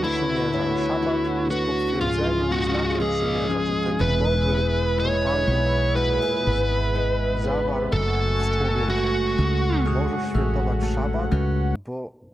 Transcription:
<<
  \new Staff \with { instrumentName = "Analog synth pad" } { \time 4/4 \key e \mixolydian \tempo 4 = 61 << { <d, cis''>2 <cis, eis''>2 | e''1 | gis''2 r2 | } \\ { <d a fis'>2 <cis gis gis'>2 | <gis' b' b''>1 | <fis' fis'' cis'''>1 | } >> }
  \new Staff \with { instrumentName = "Lead electric guitar" } { \time 4/4 \key e \mixolydian e'4. fis'8 eis'8 fis'8 gis'4 | b'4 cis''4 b'2 | a'4 fis'4 r2 | }
  \new Staff \with { instrumentName = "Tine electric piano" } { \time 4/4 \key e \mixolydian <a d' b'>8 <a d' cis''>8 <a d' e'>8 <a d' b'>8 <eis cis' gis'>8 <gis cis' eis''>8 <eis cis' b'>8 <eis cis' gis'>8 | <gis e' b'>8 <gis e' b'>8 <gis e' b'>8 <gis e' b'>8 <gis e' b'>8 <gis e' b'>8 <gis e' b'>8 <gis e' gis'>8 | <a fis' a'>8 <a fis' a'>8 <gis fis' b'>8 <gis fis' gis'>8 <gis fis' gis'>8 <fis' gis' a'>8 <a fis' a'>8 <gis fis' b'>8 | }
  \new Staff \with { instrumentName = "Tine electric piano" } { \clef bass \time 4/4 \key e \mixolydian <d, d>2 <cis, gis,>2 | b,4. r2 r8 | cis4. r4 e''16 fis''16 a''4 | }
  \new Staff \with { instrumentName = "Steel-string acoustic guitar" } { \time 4/4 \key e \mixolydian d8 b8 fis'8 b8 cis8 cis'8 gis8 eis'8 | <e, gis'>8 b8 gis8 b8 fis'16 gis'16 b8 gis8 b8 | fis,8 cis'8 a8 cis'8 gis'8 cis'8 a8 cis'8 | }
  \new Staff \with { instrumentName = "Fretless electric bass" } { \clef bass \time 4/4 \key e \mixolydian r1 | e,,4. b,,8. r16 gis,,4. | fis,,4. cis,8. r16 a,,4 cis,8 | }
>>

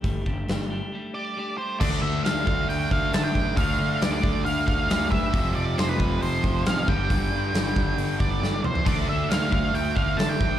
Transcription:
<<
  \new Staff \with { instrumentName = "Lead electric guitar" } { \time 4/4 \key d \minor \tempo 4 = 136 r2 r8 d''4 c''8 | d''8 e''8 f''8 f''8 g''8 f''8 a''16 g''8. | f''4 d''16 d''8. f''8 f''4 e''8~ | e''8 d''8 c''16 b'8. c''4 f''8 g''8~ |
g''2~ g''8 d''4 c''8 | d''8 e''8 f''8 f''8 g''8 f''8 a''16 g''8. | }
  \new Staff \with { instrumentName = "Clean electric guitar" } { \time 4/4 \key d \minor <g a d' g'>8 <a d' g'>8 <g a d' g'>8 <g a d' g'>8 <g a d' g'>8 <a d' g'>8 <g a d' g'>8 <a d' g'>8 | r1 | r1 | r1 |
r1 | r1 | }
  \new Staff \with { instrumentName = "Distorted electric guitar" } { \clef bass \time 4/4 \key d \minor r1 | <d a d'>1 | <d a d'>1 | <f, c f>2.~ <f, c f>8 <g, d g>8~ |
<g, d g>2.~ <g, d g>8 r8 | <d a d'>1 | }
  \new Staff \with { instrumentName = "Overdriven electric guitar" } { \clef bass \time 4/4 \key d \minor r1 | <d a d'>1 | <d a d'>1 | <f, c f>2.~ <f, c f>8 <g, d g>8~ |
<g, d g>2.~ <g, d g>8 r8 | <d a d'>1 | }
  \new Staff \with { instrumentName = "Picked electric bass" } { \clef bass \time 4/4 \key d \minor g,,8 g,,8 g,,4 r2 | d,8 d,8 d,4 d,8 d,8 d8 a,,8 | d,8 d8 d,8 d,8 d,8 d,8 d,8 g,8 | f,,8 f,,8 f,,4 f,,8 f,,8 a,,8 g,,8 |
g,,8 g,8 g,,8 g,,8 g,,8 g,,8 g,,8 e,8 | d,8 d,8 d,4 d,8 d,8 d8 a,,8 | }
  \new DrumStaff \with { instrumentName = "Drums" } \drummode { \time 4/4 <hho bd>8 bd8 <hho sn>4 r4 r4 | <cymc bd>4 <hho sn>8 bd8 hho8 bd8 <hho sn>8 bd8 | <hho bd>4 <hho sn>8 bd8 hho8 bd8 <hho sn>8 bd8 | <hho bd>4 <hho sn>8 bd8 hho8 bd8 <hho sn>8 bd8 |
<hho bd>4 <hho sn>8 bd8 hho8 bd8 sn8 toml16 tomfh16 | <cymc hho bd>4 <hho sn>8 bd8 hho8 bd8 <hho sn>8 bd8 | }
>>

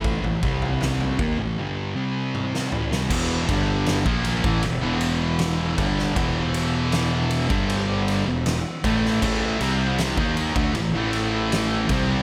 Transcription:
<<
  \new Staff \with { instrumentName = "Distorted electric guitar" } { \clef bass \time 4/4 \key e \minor \tempo 4 = 78 <a, e a>16 <a, e>16 <c g c'>4 <dis ais>16 <a, e>16 <g, d g>8 <c g c'>4 <a, e>16 <c g>16 | <e, b, e>8 <g, d g>8. <ais, f ais>8 <a, e>16 <e, b,>16 <e, b, e>4~ <e, b, e>16 <g, d g>8 | <e, b, e>4.~ <e, b, e>16 <g, d g>4 <e, b,>8 r16 <a, e a>8 | <a, e a>8 <c g c'>8. <dis ais dis'>8 <d a>16 <a, e>16 <a, e a>4~ <a, e a>16 <c g c'>8 | }
  \new Staff \with { instrumentName = "Distorted electric guitar" } { \clef bass \time 4/4 \key e \minor <a, e a>16 <a, e>16 <c g c'>4 <dis ais>16 <a, e>16 <g, d g>8 <c g c'>4 <a, e>16 <c g>16 | <e, b, e>8 <g, d g>8. <ais, f ais>8 <a, e>16 <e, b,>16 <e, b, e>4~ <e, b, e>16 <g, d g>8 | <e, b, e>4.~ <e, b, e>16 <g, d g>4 <e, b,>8 r16 <a, e a>8 | <a, e a>8 <c g c'>8. <dis ais dis'>8 <d a>16 <a, e>16 <a, e a>4~ <a, e a>16 <c g c'>8 | }
  \new Staff \with { instrumentName = "Distorted electric guitar" } { \clef bass \time 4/4 \key e \minor r1 | <e, b, e>8 <g, d g>8. <ais, f ais>8 <a, e>16 <e, b,>16 <e, b, e>4~ <e, b, e>16 <g, d g>8 | <e, b, e>4.~ <e, b, e>16 <g, d g>4 <e, b,>8 r16 <a, e a>8 | <a, e a>8 <c g c'>8. <dis ais dis'>8 <d a>16 <a, e>16 <a, e a>4~ <a, e a>16 <c g c'>8 | }
  \new Staff \with { instrumentName = "Fingered electric bass" } { \clef bass \time 4/4 \key e \minor a,,16 a,,16 c,4 dis,16 a,,16 r2 | e,,8 g,,8. ais,,8 a,,16 e,,16 e,,4~ e,,16 g,,8 | e,,4.~ e,,16 g,,4 e,,8 r16 a,,8 | a,,8 c,8. dis,8 d,16 a,,16 a,,4~ a,,16 c,8 | }
  \new DrumStaff \with { instrumentName = "Drums" } \drummode { \time 4/4 <bd tomfh>16 tomfh16 bd16 tomfh16 <sn tomfh>16 tomfh16 <bd tomfh>8 r4 tommh16 sn16 toml16 sn16 | <cymc bd>8 <bd cymr>8 <cymr sn>16 bd16 cymr16 bd16 cymr8 cymr8 <cymr sn>8 <bd cymr>16 sn16 | <bd cymr>8 cymr8 <cymr sn>8 cymr16 bd16 cymr8 cymr8 <cymr sn>8 <bd cymr>16 sn16 | <cymc bd>8 cymr8 <cymr sn>16 bd16 cymr16 bd16 cymr8 cymr8 <cymr sn>8 <bd cymr>8 | }
>>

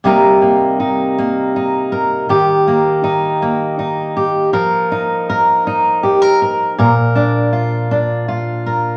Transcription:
\new Staff \with { instrumentName = "Steel-string acoustic guitar" } { \time 6/8 \key c \minor \tempo 4. = 53 << { <g bes ees' bes'>8 bes8 ees'8 bes8 ees'8 bes'8 | g'8 bes8 ees'8 bes8 ees'8 g'8 | bes'8 ees'8 bes'8 ees'8 g'16 bes'16 bes'8 | bes'8 d'8 f'8 d'8 f'8 bes'8 | } \\ { c2. | ees2. | f2. | bes,2. | } >> }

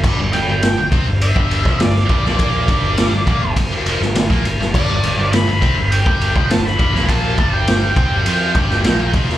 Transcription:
<<
  \new Staff \with { instrumentName = "Lead electric guitar" } { \time 4/4 \key c \lydian \tempo 4 = 102 r8 g''4 r8 e''4 d''4 | d''2 r2 | d''4 b''4 g''4 a''16 b''8. | a''8. g''8. g''2 r8 | }
  \new Staff \with { instrumentName = "Distorted electric guitar" } { \clef bass \time 4/4 \key c \lydian <g, g>16 g,16 g,16 g,16 g,16 g,16 <c c'>16 g,8 <g, g>8 <f, f>16 g,8 <g, g>16 <bes, bes>16~ | <bes, bes>8 <g, g>8. g,16 <bes, bes>16 g,16 g,16 r16 <f, f>16 g,16 g,16 <bes, bes>16 g,16 g,16 | <g, g>16 g,16 g,16 g,16 g,16 g,16 <c c'>16 g,8 <g, g>8 <f, f>16 g,8 <g, g>16 <bes, bes>16 | <bes, bes>8 <g, g>4 <c c'>16 <g, g>16 <f f'>8 <g, g>8 <bes, bes>8 <f, f>8 | }
  \new Staff \with { instrumentName = "Picked electric bass" } { \clef bass \time 4/4 \key c \lydian g,,16 g,,16 g,,16 g,,16 g,,16 g,,16 c,16 g,,8 g,,8 f,,16 g,,8 g,,16 bes,,16~ | bes,,8 g,,8. g,,16 bes,,16 g,,16 g,,16 r16 f,,16 g,,16 g,,16 bes,,16 g,,16 g,,16 | g,,16 g,,16 g,,16 g,,16 g,,16 g,,16 c,16 g,,8 g,,8 f,,16 g,,8 g,,16 bes,,16 | bes,,8 g,,4 c,16 g,,16 f,8 g,,8 bes,,8 f,,8 | }
  \new DrumStaff \with { instrumentName = "Drums" } \drummode { \time 4/4 <cymc bd>8 cymr8 <cymr sn>8 <bd cymr>8 cymr16 bd16 cymr16 <bd sn>16 <cymr sn>16 sn16 <bd cymr>16 sn16 | <bd cymr>8 <bd cymr>8 <cymr sn>8 <bd cymr>8 <bd cymr>8 cymr16 sn16 <cymr sn>16 <bd sn>16 cymr16 sn16 | <cymc bd>8 cymr8 <cymr sn>8 <bd cymr>8 cymr16 bd16 cymr16 bd16 <cymr sn>16 sn16 <bd cymr>16 sn16 | <bd cymr>8 <bd cymr>8 <cymr sn>8 <bd cymr>8 cymr8 <bd cymr>16 sn16 <cymr sn>8 <bd cymr>16 sn16 | }
>>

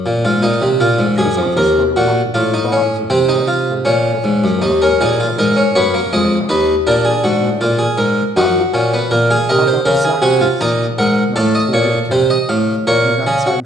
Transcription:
<<
  \new Staff \with { instrumentName = "Harpsichord" } { \time 3/4 \key ees \minor \tempo 4 = 80 << { r16 f'16 ees'8 f'8 aes'8 bes'8 ges'8 | f'16 ees'16 des'8 c'16 ees'16 f'8 des'4 | ees'16 des'16 ees'16 f'16 ees'16 des'16 ces'16 bes16 aes8 ees'8 | d'4 f'4 ees'8 des'16 ces'16 |
r16 f''16 ees''8 f''8 aes''8 bes''8 ges''8 | f''16 ees''16 des''8 r16 ees''16 f''8 des''4 | } \\ { r2. | r2. | r16 bes'16 aes'8 bes'8 des''8 ees''8 ces''8 | bes'16 aes'16 ges'8 r16 aes'16 bes'8 ges'4 |
bes'16 aes'16 bes'16 c''16 bes'16 aes'16 ges'16 f'16 ees'8 bes'8 | a'4 c''4 bes'8 aes'16 ges'16 | } >> }
  \new Staff \with { instrumentName = "Harpsichord" } { \clef bass \time 3/4 \key ees \minor bes,16 aes,16 bes,16 c16 bes,16 aes,16 ges,16 f,16 ees,8 bes,8 | a,4 c4 bes,8 aes,16 ges,16 | ees,8 bes,8 aes,8 ges,8 f,8 ees,8 | bes,8 aes,8 bes,8 aes,8 ges,8 bes,8 |
bes,8 c8 des8 c8 bes,8 aes,8 | a,8 bes,8 c8 a,8 bes,8 des8 | }
>>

